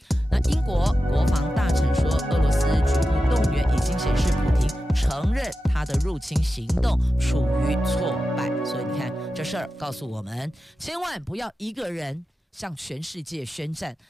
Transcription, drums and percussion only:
0.11 kick, closed hi-hat
0.44 closed hi-hat
0.52 kick, closed hi-hat
0.86 kick, closed hi-hat
1.28 kick, closed hi-hat
1.36 closed hi-hat
1.56 kick
1.69 closed hi-hat
1.77 closed hi-hat
1.98 kick
2.11 closed hi-hat
2.19 closed hi-hat
2.32 kick
2.53 closed hi-hat
2.61 closed hi-hat
2.74 kick
2.94 closed hi-hat
3.02 kick, closed hi-hat
3.36 closed hi-hat
3.44 kick, closed hi-hat
3.78 kick, closed hi-hat
3.82 closed hi-hat
3.86 closed hi-hat
3.92 closed hi-hat
4.19 kick, closed hi-hat
4.25 closed hi-hat
4.27 closed hi-hat
4.32 closed hi-hat
4.48 kick
4.61 closed hi-hat
4.69 closed hi-hat
4.90 kick
5.03 closed hi-hat
5.11 closed hi-hat
5.24 kick
5.44 closed hi-hat
5.52 closed hi-hat
5.65 kick
5.86 closed hi-hat
5.90 closed hi-hat
5.94 kick, closed hi-hat
6.00 closed hi-hat
6.28 closed hi-hat
6.36 kick, closed hi-hat
6.69 kick, closed hi-hat

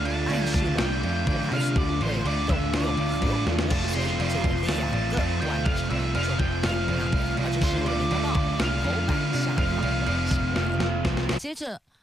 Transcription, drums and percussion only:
0.05 crash
0.30 crash
0.54 kick, crash
0.78 snare, crash
1.03 crash
1.27 kick, crash
1.52 crash
1.76 kick, crash
1.89 snare
2.01 crash
2.26 crash
2.49 kick, crash
2.74 snare, crash
2.97 crash
3.22 kick, crash
3.47 snare
3.59 snare
3.70 kick, crash
3.84 snare
3.96 crash
4.20 crash
4.44 kick, crash
4.68 snare, crash
4.93 crash
5.17 kick, crash
5.42 crash
5.66 kick, crash
5.90 crash
6.15 crash
6.39 kick, crash
6.63 snare, crash
6.88 crash
7.12 kick, crash
7.37 crash
7.61 kick, crash
7.86 crash
8.11 crash
8.35 kick, crash
8.60 snare, crash
8.84 crash
9.09 kick, crash
9.33 crash
9.58 kick, crash
9.71 snare
9.83 crash
10.07 crash
10.31 kick, crash
10.56 snare
10.80 snare
11.05 kick, snare
11.17 snare
11.29 snare

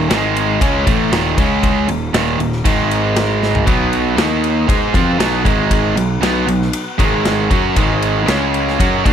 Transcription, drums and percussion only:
0.11 snare, ride
0.37 ride
0.61 kick, ride
0.87 kick, ride
1.13 snare, ride
1.38 kick, ride
1.63 kick, ride
1.89 ride
2.14 snare, ride
2.40 ride
2.52 snare
2.65 kick, ride
2.91 ride
3.16 snare, ride
3.43 snare
3.55 floor tom
3.67 kick, ride
3.93 ride
4.18 snare, ride
4.44 ride
4.69 kick, ride
4.94 kick, ride
5.20 snare, ride
5.45 kick, ride
5.71 kick, ride
5.97 ride
6.23 snare, ride
6.48 ride
6.62 snare
6.73 ride
6.99 kick, ride
7.25 snare, ride
7.51 kick, ride
7.76 kick, ride
8.02 ride
8.28 snare, ride
8.54 ride
8.68 snare
8.80 kick, ride
9.05 kick, ride

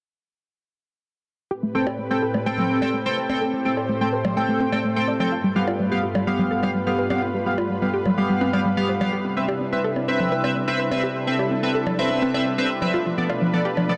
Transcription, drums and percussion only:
1.87 high bongo
2.34 high bongo
2.58 low conga
2.82 high bongo
3.29 high bongo, high conga
3.77 high bongo
4.25 high bongo, low conga
4.60 high conga
4.72 high bongo
5.20 high bongo, low conga
5.67 high bongo
6.15 high bongo
6.39 low conga
6.63 high bongo
7.10 high bongo, high conga
7.58 high bongo
8.06 high bongo, low conga
8.41 high conga
8.53 high bongo
9.01 high bongo, low conga
9.48 high bongo
9.96 high bongo
10.20 low conga
10.44 high bongo
10.91 high bongo, high conga
11.39 high bongo
11.87 high bongo, low conga
12.22 high conga
12.34 high bongo
12.82 high bongo, low conga
13.29 high bongo
13.77 high bongo

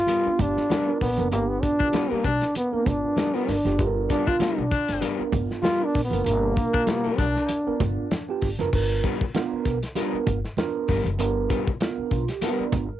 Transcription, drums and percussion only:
0.08 closed hi-hat, muted conga
0.39 kick, closed hi-hat, muted conga, low conga
0.57 snare
0.70 snare, closed hi-hat, high conga
1.01 kick, snare, open hi-hat
1.18 closed hi-hat, high conga
1.32 closed hi-hat, muted conga
1.63 kick, closed hi-hat
1.80 kick
1.93 snare, closed hi-hat, high conga
2.24 kick, closed hi-hat
2.41 snare, closed hi-hat
2.55 closed hi-hat, muted conga
2.86 kick, snare, closed hi-hat, muted conga, low conga
3.17 snare, closed hi-hat, high conga
3.48 snare, open hi-hat
3.65 snare, closed hi-hat, high conga
3.79 kick, closed hi-hat, muted conga
4.10 kick, closed hi-hat
4.27 kick
4.40 snare, closed hi-hat, high conga
4.71 kick, snare, closed hi-hat
4.88 snare, closed hi-hat
5.02 closed hi-hat, muted conga
5.32 kick, closed hi-hat, muted conga, low conga
5.51 snare
5.62 snare, closed hi-hat, high conga
5.95 kick, snare, open hi-hat
6.11 closed hi-hat, high conga
6.24 closed hi-hat, muted conga
6.56 kick, closed hi-hat, muted conga
6.74 kick
6.87 snare, closed hi-hat, high conga
7.18 kick, closed hi-hat
7.36 snare
7.48 closed hi-hat, muted conga
7.80 kick, snare, closed hi-hat, muted conga, low conga
8.11 snare, closed hi-hat, high conga
8.41 kick, snare, open hi-hat
8.59 snare, closed hi-hat, high conga
8.73 kick, crash, muted conga
9.04 kick, closed hi-hat
9.21 kick
9.35 snare, closed hi-hat, high conga
9.65 kick, snare, closed hi-hat
9.83 snare, closed hi-hat
9.96 closed hi-hat, muted conga
10.27 kick, closed hi-hat, muted conga, low conga
10.45 snare
10.57 snare, closed hi-hat, high conga
10.88 kick, snare, open hi-hat
11.05 closed hi-hat, high conga
11.19 closed hi-hat, muted conga
11.50 kick, closed hi-hat
11.67 kick
11.80 snare, closed hi-hat, high conga
12.11 kick, closed hi-hat
12.28 snare, closed hi-hat
12.42 closed hi-hat, muted conga
12.72 kick, snare, closed hi-hat, muted conga, low conga

